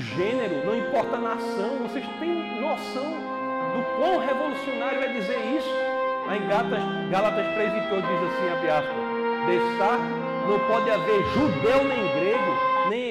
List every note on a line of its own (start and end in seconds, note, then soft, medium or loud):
0.00 0.13 C3 soft
0.00 0.13 C4 soft
0.00 0.13 F4 soft
0.00 0.13 G#4 soft
0.10 3.57 F2 soft
0.10 1.00 C4 medium
0.10 1.01 C5 medium
0.33 0.69 C3 soft
0.57 0.92 C4 soft
0.78 1.13 F4 soft
0.99 1.89 A#3 medium
0.99 1.35 G#4 soft
0.99 1.87 A#4 medium
0.99 1.85 A#4 medium
1.22 1.56 C5 soft
1.44 1.78 F5 soft
1.64 1.99 G#5 soft
1.85 3.18 G#3 medium
1.85 3.20 G#4 medium
1.85 3.14 G#4 medium
1.85 2.20 F5 medium
2.08 2.42 G#5 soft
2.30 2.64 F5 soft
2.51 2.86 G#4 soft
2.73 3.08 C4 soft
2.94 3.30 C3 soft
3.16 3.52 C4 soft
3.16 4.47 C4 medium
3.16 4.49 C5 medium
3.16 4.48 C5 medium
3.38 3.60 C3 soft
3.60 7.13 E2 medium
3.84 4.18 E3 soft
4.05 4.40 C4 soft
4.27 4.62 G4 soft
4.48 4.83 C4 medium
4.48 5.38 C#4 medium
4.48 5.37 C#5 medium
4.48 5.38 C#5 medium
4.70 5.05 C5 medium
4.92 5.27 G5 medium
5.15 5.50 C5 medium
5.35 6.26 C4 medium
5.35 6.26 C5 medium
5.35 5.71 G5 medium
5.58 5.94 C5 soft
5.80 6.16 G5 medium
6.03 6.39 G4 soft
6.25 7.16 G3 medium
6.25 6.62 C4 soft
6.25 7.16 G4 medium
6.47 6.85 E3 medium
6.71 7.08 C4 soft
6.95 7.17 E3 soft
7.16 10.59 E2 medium
7.16 8.04 E4 medium
7.16 8.05 E5 medium
7.16 8.06 E5 medium
7.39 7.74 E3 soft
7.62 7.96 A#3 medium
7.84 8.18 G4 medium
8.03 8.91 C4 medium
8.03 8.91 C5 medium
8.03 8.92 C5 medium
8.03 8.39 C5 medium
8.27 8.61 A#4 medium
8.48 8.82 G5 medium
8.69 9.03 C6 medium
8.89 10.19 A#3 medium
8.89 10.21 A#4 loud
8.89 10.19 A#4 medium
8.89 9.24 G5 medium
9.12 9.46 C6 medium
9.33 9.68 G5 medium
9.55 9.90 C5 medium
9.76 10.11 A#3 medium
9.98 10.33 E3 medium
10.17 10.55 A#3 medium
10.17 11.51 C4 medium
10.17 11.47 C5 medium
10.17 11.49 C5 loud
10.42 10.64 E3 medium
10.63 12.92 F2 medium
10.84 11.19 C3 medium
11.06 11.41 G#3 medium
11.27 11.62 G#4 medium
11.48 12.34 C#4 medium
11.48 11.83 C5 medium
11.48 12.33 C#5 loud
11.48 12.35 C#5 loud
11.70 12.04 G#4 medium
11.92 12.25 G#5 medium
12.13 12.47 C6 medium
12.31 12.92 C4 medium
12.31 12.92 C5 loud
12.31 12.68 G#5 medium
12.55 12.89 C6 medium
12.76 12.92 G#5 medium